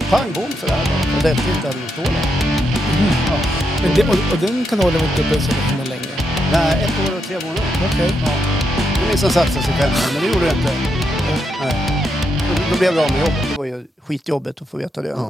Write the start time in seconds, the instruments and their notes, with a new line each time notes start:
0.00 fingered electric bass G1, distorted electric guitar G2 D3 G3, snare, ride
0.18 ride
0.35 ride
0.51 ride
0.67 fingered electric bass E1, distorted electric guitar E2 B2 E3, kick, ride
0.85 fingered electric bass F#1, distorted electric guitar F#2 C#3 F#3, kick, ride
1.03 fingered electric bass D2, distorted electric guitar D3 A3 D4, kick, ride
1.20 fingered electric bass E1, distorted electric guitar E2 B2, kick, ride
1.37 fingered electric bass G1, distorted electric guitar G2 D3 G3, snare, ride
1.54 ride
1.72 ride
1.89 ride
2.06 fingered electric bass E1, distorted electric guitar E2 B2 E3, kick, ride
2.23 fingered electric bass F#1, distorted electric guitar F#2 C#3 F#3, kick, ride
2.40 fingered electric bass D2, distorted electric guitar D3 A3 D4, kick, ride
2.57 fingered electric bass E1, distorted electric guitar E2 B2, kick, ride
2.73 fingered electric bass G1, distorted electric guitar G2 D3 G3, snare, ride
2.93 ride
3.07 fingered electric bass E1, distorted electric guitar E2 B2 E3, snare
3.25 fingered electric bass G1, distorted electric guitar G2 D3 G3, floor tom
3.42 fingered electric bass E1, distorted electric guitar E2 B2 E3, kick, crash
3.60 fingered electric bass F#1, distorted electric guitar F#2 C#3 F#3, kick, ride
3.76 fingered electric bass D2, distorted electric guitar D3 A3 D4, kick, ride
3.95 fingered electric bass E1, distorted electric guitar E2 B2, kick, ride
4.10 fingered electric bass G1, distorted electric guitar G2 D3 G3, snare, ride
4.30 ride
4.47 ride
4.65 ride
4.81 fingered electric bass E1, distorted electric guitar E2 B2 E3, kick, ride
4.99 fingered electric bass F#1, distorted electric guitar F#2 C#3 F#3, kick, ride
5.16 fingered electric bass D2, distorted electric guitar D3 A3 D4, kick, ride
5.34 fingered electric bass E1, distorted electric guitar E2 B2, kick, ride
5.50 fingered electric bass G1, distorted electric guitar G2 D3 G3, snare, ride
5.69 ride
5.86 ride
6.03 ride
6.19 fingered electric bass E1, distorted electric guitar E2 B2 E3, kick, ride
6.36 fingered electric bass F#1, distorted electric guitar F#2 C#3 F#3, kick, ride
6.53 fingered electric bass D2, distorted electric guitar D3 A3 D4, kick, ride
6.69 fingered electric bass E1, distorted electric guitar E2 B2, kick, ride
6.86 fingered electric bass G1, distorted electric guitar G2 D3 G3, snare, ride
7.06 ride
7.23 ride
7.40 ride
7.57 fingered electric bass E1, distorted electric guitar E2 B2 E3, kick, ride
7.74 fingered electric bass F#1, distorted electric guitar F#2 C#3 F#3, kick, ride
7.92 fingered electric bass D2, distorted electric guitar D3 A3 D4, kick, ride
8.09 fingered electric bass E1, distorted electric guitar E2 B2, kick, ride
8.26 fingered electric bass G1, distorted electric guitar G2 D3 G3, snare, ride
8.44 ride
8.61 fingered electric bass E1, distorted electric guitar E2 B2 E3, kick
8.78 fingered electric bass G1, distorted electric guitar G2 D3 G3, snare
8.95 fingered electric bass E1, distorted electric guitar E2 B2 E3, kick, crash
9.12 fingered electric bass E1, distorted electric guitar E2 B2, kick
9.29 fingered electric bass C2, distorted electric guitar C3 G3 C4, snare, crash
9.47 fingered electric bass E1, distorted electric guitar E2 B2, kick
9.56 lead electric guitar A5
9.64 fingered electric bass E1, distorted electric guitar E2 B2 E3, lead electric guitar G5, kick, crash
9.76 lead electric guitar E5
9.82 fingered electric bass G1, distorted electric guitar G2 D3 G3, lead electric guitar F#5, kick
9.91 lead electric guitar D5
9.98 lead electric guitar E5, snare, crash
10.08 lead electric guitar B4
10.19 lead electric guitar G4
10.27 lead electric guitar E4
10.33 fingered electric bass E1, distorted electric guitar E2 B2 E3, lead electric guitar G4, kick, crash
10.47 fingered electric bass E1, lead electric guitar F#4, kick
10.51 distorted electric guitar E2 B2, lead electric guitar E4
10.61 lead electric guitar D4
10.67 fingered electric bass C2, distorted electric guitar C3 G3 C4, lead electric guitar E4, snare, crash
10.85 fingered electric bass E1, distorted electric guitar E2 B2, lead electric guitar A4, kick
10.95 lead electric guitar F#4
11.02 fingered electric bass E1, distorted electric guitar E2 B2 E3, lead electric guitar G4, kick, crash
11.12 lead electric guitar A4
11.19 fingered electric bass G1, distorted electric guitar G2 D3 G3, lead electric guitar C5, kick
11.30 lead electric guitar A#4
11.36 lead electric guitar B4, snare, crash
11.45 lead electric guitar E5
11.50 lead electric guitar G5 B5
11.62 lead electric guitar G5
11.70 fingered electric bass G1, distorted electric guitar G2 D3 G3, kick, crash
11.88 fingered electric bass G1, distorted electric guitar G2 D3, kick
12.04 fingered electric bass D2, distorted electric guitar D3 A3 D4, snare, crash
12.22 fingered electric bass G1, distorted electric guitar G2 D3, kick
12.39 fingered electric bass G1, distorted electric guitar G2 D3 G3, kick, crash
12.57 fingered electric bass A1, distorted electric guitar A2 E3 A3, lead electric guitar E5, kick
12.65 lead electric guitar C#5
12.74 lead electric guitar D5, snare, crash
12.83 lead electric guitar D#5
12.92 lead electric guitar E5
12.99 lead electric guitar F#5
13.08 fingered electric bass G1, distorted electric guitar G2 D3 G3, lead electric guitar G5, kick, crash
13.17 lead electric guitar F#5
13.25 fingered electric bass G1, distorted electric guitar G2 D3, lead electric guitar E5, kick
13.35 lead electric guitar D#5
13.43 fingered electric bass D2, distorted electric guitar D3 A3 D4, lead electric guitar D5, snare, crash
13.52 lead electric guitar D#5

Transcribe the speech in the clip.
Pang bom sådär bara för att LT inte hade några stålar. Mhm. Ja. Men det, och, och den kanalen var inte uppe så himla länge? Nej, ett år och tre månader. Okej. Ja. Skulle minsann satsas i fem år, men det gjorde det inte. Nej. Nej. Så då, då blev jag av med jobbet. Det var ju skitjobbet att få veta det när Ja.